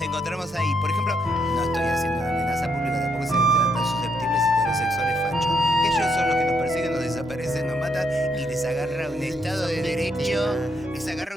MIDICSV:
0, 0, Header, 1, 3, 480
1, 0, Start_track
1, 0, Tempo, 691244
1, 866, Time_signature, 3, 2, 24, 8
1, 1353, Tempo, 678733
1, 4713, Tempo, 768246
1, 6633, Tempo, 721154
1, 7621, End_track
2, 0, Start_track
2, 0, Title_t, "Flute"
2, 0, Program_c, 0, 73
2, 0, Note_on_c, 0, 83, 94
2, 204, Note_off_c, 0, 83, 0
2, 393, Note_on_c, 0, 84, 105
2, 864, Note_on_c, 0, 83, 100
2, 874, Note_off_c, 0, 84, 0
2, 1204, Note_on_c, 0, 80, 98
2, 1214, Note_off_c, 0, 83, 0
2, 1532, Note_on_c, 0, 78, 102
2, 1542, Note_off_c, 0, 80, 0
2, 1839, Note_on_c, 0, 77, 109
2, 1850, Note_off_c, 0, 78, 0
2, 2304, Note_off_c, 0, 77, 0
2, 2307, Note_on_c, 0, 86, 117
2, 2626, Note_on_c, 0, 82, 102
2, 2636, Note_off_c, 0, 86, 0
2, 2953, Note_on_c, 0, 81, 118
2, 2964, Note_off_c, 0, 82, 0
2, 3261, Note_on_c, 0, 79, 116
2, 3272, Note_off_c, 0, 81, 0
2, 3731, Note_off_c, 0, 79, 0
2, 3735, Note_on_c, 0, 82, 119
2, 4219, Note_on_c, 0, 78, 112
2, 4230, Note_off_c, 0, 82, 0
2, 4705, Note_on_c, 0, 76, 92
2, 4715, Note_off_c, 0, 78, 0
2, 5010, Note_off_c, 0, 76, 0
2, 5185, Note_on_c, 0, 75, 95
2, 6124, Note_off_c, 0, 75, 0
2, 7621, End_track
3, 0, Start_track
3, 0, Title_t, "Harp"
3, 0, Program_c, 1, 46
3, 0, Note_on_c, 1, 31, 62
3, 0, Note_on_c, 1, 43, 71
3, 0, Note_on_c, 1, 62, 52
3, 0, Note_on_c, 1, 74, 54
3, 43, Note_on_c, 1, 69, 57
3, 155, Note_off_c, 1, 74, 0
3, 163, Note_on_c, 1, 74, 54
3, 269, Note_off_c, 1, 62, 0
3, 277, Note_on_c, 1, 62, 52
3, 387, Note_off_c, 1, 43, 0
3, 396, Note_on_c, 1, 43, 69
3, 408, Note_off_c, 1, 31, 0
3, 409, Note_off_c, 1, 62, 0
3, 409, Note_off_c, 1, 69, 0
3, 411, Note_off_c, 1, 74, 0
3, 516, Note_on_c, 1, 59, 49
3, 632, Note_on_c, 1, 67, 55
3, 745, Note_on_c, 1, 76, 57
3, 868, Note_on_c, 1, 28, 75
3, 876, Note_on_c, 1, 40, 77
3, 890, Note_off_c, 1, 67, 0
3, 891, Note_off_c, 1, 43, 0
3, 993, Note_off_c, 1, 59, 0
3, 1001, Note_on_c, 1, 59, 55
3, 1120, Note_on_c, 1, 68, 60
3, 1233, Note_off_c, 1, 76, 0
3, 1242, Note_on_c, 1, 76, 63
3, 1356, Note_off_c, 1, 59, 0
3, 1365, Note_on_c, 1, 59, 57
3, 1473, Note_off_c, 1, 68, 0
3, 1482, Note_on_c, 1, 68, 62
3, 1594, Note_off_c, 1, 76, 0
3, 1602, Note_on_c, 1, 76, 59
3, 1712, Note_off_c, 1, 59, 0
3, 1721, Note_on_c, 1, 59, 54
3, 1838, Note_on_c, 1, 37, 75
3, 1850, Note_off_c, 1, 28, 0
3, 1852, Note_off_c, 1, 76, 0
3, 1853, Note_off_c, 1, 59, 0
3, 1854, Note_off_c, 1, 40, 0
3, 1961, Note_on_c, 1, 61, 53
3, 2055, Note_off_c, 1, 68, 0
3, 2063, Note_on_c, 1, 68, 62
3, 2185, Note_on_c, 1, 75, 67
3, 2305, Note_on_c, 1, 34, 82
3, 2319, Note_off_c, 1, 68, 0
3, 2321, Note_off_c, 1, 75, 0
3, 2323, Note_off_c, 1, 37, 0
3, 2326, Note_off_c, 1, 61, 0
3, 2432, Note_on_c, 1, 62, 60
3, 2552, Note_on_c, 1, 72, 65
3, 2668, Note_on_c, 1, 74, 64
3, 2778, Note_off_c, 1, 62, 0
3, 2786, Note_on_c, 1, 62, 63
3, 2894, Note_off_c, 1, 72, 0
3, 2903, Note_on_c, 1, 72, 63
3, 3019, Note_off_c, 1, 74, 0
3, 3027, Note_on_c, 1, 74, 61
3, 3146, Note_off_c, 1, 62, 0
3, 3154, Note_on_c, 1, 62, 56
3, 3265, Note_on_c, 1, 31, 77
3, 3288, Note_off_c, 1, 72, 0
3, 3293, Note_off_c, 1, 34, 0
3, 3377, Note_off_c, 1, 62, 0
3, 3385, Note_on_c, 1, 62, 58
3, 3498, Note_on_c, 1, 71, 64
3, 3612, Note_off_c, 1, 74, 0
3, 3621, Note_on_c, 1, 74, 65
3, 3727, Note_on_c, 1, 28, 78
3, 3732, Note_on_c, 1, 40, 83
3, 3759, Note_off_c, 1, 31, 0
3, 3760, Note_off_c, 1, 62, 0
3, 3760, Note_off_c, 1, 74, 0
3, 3858, Note_on_c, 1, 64, 60
3, 3975, Note_off_c, 1, 71, 0
3, 3984, Note_on_c, 1, 71, 65
3, 4104, Note_on_c, 1, 75, 63
3, 4216, Note_off_c, 1, 64, 0
3, 4225, Note_on_c, 1, 64, 58
3, 4345, Note_off_c, 1, 71, 0
3, 4354, Note_on_c, 1, 71, 61
3, 4461, Note_off_c, 1, 75, 0
3, 4470, Note_on_c, 1, 75, 61
3, 4579, Note_off_c, 1, 64, 0
3, 4588, Note_on_c, 1, 64, 52
3, 4712, Note_on_c, 1, 63, 54
3, 4820, Note_off_c, 1, 64, 0
3, 4827, Note_on_c, 1, 64, 55
3, 4907, Note_off_c, 1, 63, 0
3, 4944, Note_on_c, 1, 47, 58
3, 5061, Note_off_c, 1, 71, 0
3, 5069, Note_on_c, 1, 71, 59
3, 5179, Note_on_c, 1, 37, 74
3, 5197, Note_off_c, 1, 28, 0
3, 5199, Note_off_c, 1, 40, 0
3, 5204, Note_off_c, 1, 47, 0
3, 5204, Note_off_c, 1, 64, 0
3, 5298, Note_on_c, 1, 65, 53
3, 5410, Note_off_c, 1, 71, 0
3, 5418, Note_on_c, 1, 71, 58
3, 5536, Note_off_c, 1, 75, 0
3, 5544, Note_on_c, 1, 75, 58
3, 5660, Note_off_c, 1, 65, 0
3, 5668, Note_on_c, 1, 65, 55
3, 5775, Note_off_c, 1, 71, 0
3, 5782, Note_on_c, 1, 71, 56
3, 5901, Note_off_c, 1, 75, 0
3, 5908, Note_on_c, 1, 75, 57
3, 6020, Note_off_c, 1, 65, 0
3, 6028, Note_on_c, 1, 65, 53
3, 6144, Note_on_c, 1, 63, 47
3, 6263, Note_off_c, 1, 65, 0
3, 6270, Note_on_c, 1, 65, 48
3, 6356, Note_off_c, 1, 63, 0
3, 6391, Note_on_c, 1, 44, 52
3, 6500, Note_off_c, 1, 71, 0
3, 6507, Note_on_c, 1, 71, 55
3, 6625, Note_on_c, 1, 35, 66
3, 6652, Note_off_c, 1, 37, 0
3, 6652, Note_off_c, 1, 44, 0
3, 6654, Note_off_c, 1, 65, 0
3, 6757, Note_on_c, 1, 42, 42
3, 6848, Note_off_c, 1, 71, 0
3, 6856, Note_on_c, 1, 71, 81
3, 6863, Note_on_c, 1, 59, 59
3, 6865, Note_on_c, 1, 61, 46
3, 6994, Note_on_c, 1, 63, 49
3, 7113, Note_on_c, 1, 66, 49
3, 7235, Note_on_c, 1, 68, 51
3, 7343, Note_off_c, 1, 61, 0
3, 7343, Note_off_c, 1, 66, 0
3, 7343, Note_on_c, 1, 73, 76
3, 7349, Note_on_c, 1, 61, 61
3, 7353, Note_on_c, 1, 66, 46
3, 7465, Note_off_c, 1, 63, 0
3, 7473, Note_on_c, 1, 63, 41
3, 7581, Note_off_c, 1, 75, 0
3, 7587, Note_off_c, 1, 63, 0
3, 7588, Note_off_c, 1, 66, 0
3, 7589, Note_on_c, 1, 75, 83
3, 7594, Note_on_c, 1, 63, 63
3, 7597, Note_on_c, 1, 66, 50
3, 7621, Note_off_c, 1, 35, 0
3, 7621, Note_off_c, 1, 42, 0
3, 7621, Note_off_c, 1, 59, 0
3, 7621, Note_off_c, 1, 61, 0
3, 7621, Note_off_c, 1, 63, 0
3, 7621, Note_off_c, 1, 66, 0
3, 7621, Note_off_c, 1, 68, 0
3, 7621, Note_off_c, 1, 71, 0
3, 7621, Note_off_c, 1, 73, 0
3, 7621, Note_off_c, 1, 75, 0
3, 7621, End_track
0, 0, End_of_file